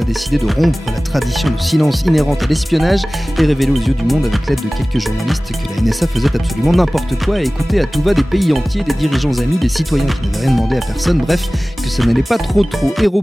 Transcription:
Already playing: string section E4 B4 E5
0.01 synth arpeggio sound B3, kick, shaker
0.16 cross-stick
0.26 sub bass E1, closed hi-hat, claves, shaker
0.39 shaker
0.50 kick, clap, shaker
0.64 sub bass B1, synth arpeggio sound E3, kick, cross-stick, high conga
0.74 synth arpeggio sound G3, closed hi-hat, shaker
0.87 sub bass E1, cowbell, claves, shaker
0.98 synth arpeggio sound E3, kick, swell, shaker
1.21 sub bass G1, cross-stick, closed hi-hat, shaker
1.35 sub bass F#1, synth arpeggio sound E3, cowbell, shaker
1.46 synth arpeggio sound E3, kick, clap, high conga, claves, shaker
1.60 sub bass E2, synth arpeggio sound E3
1.70 closed hi-hat, shaker
1.83 shaker
1.94 synth arpeggio sound E3, kick, claves, shaker
2.08 cross-stick
2.18 sub bass E1, synth arpeggio sound B3, closed hi-hat, shaker
2.32 shaker
2.42 kick, clap, high conga, shaker
2.56 sub bass B1, kick, claves
2.65 closed hi-hat, shaker
2.80 sub bass E1, synth arpeggio sound E3, synth bell G5, shaker
2.90 synth arpeggio sound G3, synth bell G5, kick, shaker
3.04 sub bass E1, cross-stick
3.14 sub bass E1, synth arpeggio sound E3, closed hi-hat, cowbell, claves, shaker
3.28 sub bass E1, string section B5, high conga, shaker
3.38 synth arpeggio sound B3, kick, clap, shaker
3.62 sub bass E1, closed hi-hat, shaker
3.76 claves, shaker
3.86 kick, shaker
4.00 synth arpeggio sound E3
4.10 sub bass E1, synth arpeggio sound G3, closed hi-hat, high conga, shaker
4.23 shaker
4.34 synth arpeggio sound E3, kick, clap, claves, shaker
4.48 sub bass B1, cross-stick
4.58 synth arpeggio sound B3, closed hi-hat, shaker
4.72 sub bass E1, cowbell, shaker
4.82 kick, shaker
4.96 high conga, claves
5.06 sub bass E1, cross-stick, closed hi-hat, shaker
5.19 synth arpeggio sound E3, shaker
5.30 synth arpeggio sound G3, kick, clap, shaker
5.44 sub bass D1
5.54 sub bass E1, synth arpeggio sound E3, closed hi-hat, claves, shaker
5.68 shaker
5.78 synth arpeggio sound B3, kick, high conga, shaker
5.92 cross-stick
6.02 sub bass E1, closed hi-hat, shaker
6.15 claves, shaker
6.26 kick, clap, shaker
6.40 sub bass B1, synth arpeggio sound E3, kick
6.50 synth arpeggio sound G3, closed hi-hat, shaker
6.63 sub bass E1, high conga, shaker
6.74 synth arpeggio sound E3, kick, claves, shaker
6.88 sub bass E1, cross-stick
6.98 sub bass E1, synth arpeggio sound B3, closed hi-hat, cowbell, shaker
7.12 sub bass E1, string section E6, shaker
7.22 kick, clap, shaker
7.36 claves
7.45 sub bass E1, closed hi-hat, high conga, shaker
7.60 synth arpeggio sound E3, shaker
7.69 synth arpeggio sound G3, kick, shaker
7.84 cross-stick
7.94 sub bass E1, synth arpeggio sound E3, closed hi-hat, claves, shaker
8.08 shaker
8.18 synth arpeggio sound B3, kick, clap, shaker
8.32 sub bass B1, cross-stick, high conga
8.42 closed hi-hat, shaker
8.56 sub bass E1, cowbell, claves, shaker
8.66 kick, shaker
8.80 synth arpeggio sound E3
8.90 sub bass E1, synth arpeggio sound G3, cross-stick, closed hi-hat, shaker
9.03 shaker
9.14 synth arpeggio sound E3, kick, clap, high conga, claves, shaker
9.28 sub bass D1
9.37 sub bass E1, synth arpeggio sound B3, closed hi-hat, shaker
9.52 shaker
9.62 kick, claves, shaker
9.76 cross-stick
9.85 sub bass E1, open hi-hat, shaker
9.99 synth arpeggio sound E3, shaker
10.10 synth arpeggio sound F#3, kick, clap, high conga, shaker
10.24 sub bass B1, kick, claves
10.34 synth arpeggio sound E3, open hi-hat, shaker
10.48 sub bass E1, synth bell G5, shaker
10.58 synth arpeggio sound B3, synth bell G5, kick, shaker
10.72 sub bass E1, cross-stick
10.81 sub bass E1, open hi-hat, cowbell, claves, shaker
10.96 sub bass E1, string section B5, high conga, shaker
11.05 kick, clap, shaker
11.20 synth arpeggio sound E3
11.29 sub bass E1, synth arpeggio sound F#3, open hi-hat, shaker
11.43 claves, shaker
11.54 synth arpeggio sound E3, kick, shaker
11.78 sub bass E1, synth arpeggio sound B3, open hi-hat, high conga, shaker
11.91 shaker
12.02 kick, clap, claves, shaker
12.16 sub bass B1, cross-stick
12.26 open hi-hat, shaker
12.40 sub bass E1, synth arpeggio sound E3, cowbell, shaker
12.50 synth arpeggio sound F#3, kick, shaker
12.64 high conga, claves
12.74 sub bass E1, synth arpeggio sound E3, synth bell D5, cross-stick, open hi-hat, shaker
12.87 synth bell D5, shaker
12.98 synth arpeggio sound B3, kick, clap, shaker

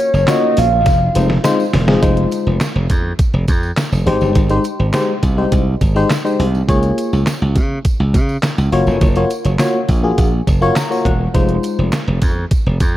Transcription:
Already playing: fm electric piano A#3 C#4 F4 F#4 C#5, soft synth lead C#5
0.14 slap bass F#1, tambourine
0.27 fm electric piano A#3 C#4 F4 F#4 C#5, soft synth lead D#5, snare, clap, closed hi-hat, tambourine
0.57 slap bass A#1, soft synth lead F5, open hi-hat, tambourine
0.86 slap bass F1, kick, snare, closed hi-hat, tambourine
1.15 slap bass F1, fm electric piano G#3 C4 D#4 F4 C5, closed hi-hat, tambourine
1.30 snare
1.44 fm electric piano G#3 C4 D#4 F4 C5, snare, closed hi-hat, tambourine
1.60 tambourine
1.73 slap bass E1, snare, open hi-hat
1.87 fm electric piano G#3 C4 D#4 F4 G#4, snare
2.02 slap bass F1, fm electric piano G#3 D#4 F4 C5, kick, closed hi-hat, tambourine
2.17 closed hi-hat
2.31 closed hi-hat, tambourine
2.47 slap bass F1
2.60 snare, clap, closed hi-hat, tambourine
2.75 slap bass F1
2.90 slap bass F2, kick, closed hi-hat, tambourine
3.19 kick, closed hi-hat, tambourine
3.33 slap bass F1
3.48 slap bass F2, kick, closed hi-hat, tambourine
3.63 tambourine
3.77 snare, clap, closed hi-hat, tambourine
3.92 slap bass F1, tambourine
4.06 slap bass G#1, fm electric piano G#3 D#4 G4 C5, open hi-hat
4.21 slap bass G1, tambourine
4.35 slap bass G#1, kick, closed hi-hat, tambourine
4.49 fm electric piano G#3 D#4 G4 C5, closed hi-hat, tambourine
4.64 closed hi-hat, tambourine
4.79 slap bass G#1, fm electric piano G4 C5
4.93 fm electric piano G#3 D#4 G4 C5, snare, clap, closed hi-hat, tambourine
5.23 slap bass C2, kick, closed hi-hat, tambourine
5.37 fm electric piano G#3 D#4 G4 C5
5.52 slap bass C2, kick, closed hi-hat, tambourine
5.81 slap bass G#1, kick, closed hi-hat, tambourine
5.96 fm electric piano G#3 D#4 G4 C5, tambourine
6.10 snare, clap, closed hi-hat, tambourine
6.24 fm electric piano G#3 D#4 G4 C5, tambourine
6.39 slap bass C2, open hi-hat
6.55 tambourine
6.68 slap bass C#2, fm electric piano A#3 F4 G#4 C#5, kick, closed hi-hat, tambourine
6.83 closed hi-hat, tambourine
6.98 closed hi-hat, tambourine
7.13 slap bass C#2, tambourine
7.26 snare, clap, closed hi-hat, tambourine
7.42 slap bass C#2
7.56 slap bass C#3, kick, closed hi-hat, tambourine
7.85 kick, closed hi-hat, tambourine
8.00 slap bass C#2
8.14 slap bass C#3, kick, closed hi-hat, tambourine
8.29 tambourine
8.43 snare, clap, closed hi-hat, tambourine
8.58 slap bass C#2, tambourine
8.72 slap bass F#1, fm electric piano A#3 F4 F#4 C#5, open hi-hat
8.87 slap bass F1, tambourine
9.01 slap bass F#1, kick, closed hi-hat, tambourine
9.15 fm electric piano A#3 F4 F#4 C#5, closed hi-hat, tambourine
9.30 closed hi-hat, tambourine
9.45 slap bass F#1, fm electric piano F#4 C#5, closed hi-hat, tambourine
9.59 fm electric piano A#3 F4 F#4 C#5, snare, clap, closed hi-hat, tambourine
9.89 slap bass A#1, kick, open hi-hat, tambourine
10.03 fm electric piano A#3 F4 F#4 G#4
10.18 slap bass A#1, kick, closed hi-hat, tambourine
10.47 slap bass F#1, kick, closed hi-hat, tambourine
10.61 fm electric piano A#3 F4 F#4 C#5, tambourine
10.76 fm electric piano A#5, snare, clap, closed hi-hat, tambourine
10.90 fm electric piano A#3 F4 F#4 C#5, tambourine
11.05 slap bass E1, fm electric piano F#5, kick, closed hi-hat
11.34 slap bass F1, fm electric piano G#3 D#4 F4 C5, kick, closed hi-hat, tambourine
11.49 closed hi-hat
11.63 closed hi-hat, tambourine
11.79 slap bass F1
11.92 snare, clap, closed hi-hat, tambourine
12.08 slap bass F1
12.22 slap bass F2, kick, closed hi-hat, tambourine
12.51 kick, closed hi-hat, tambourine
12.66 slap bass F1
12.80 slap bass F2, kick, closed hi-hat, tambourine

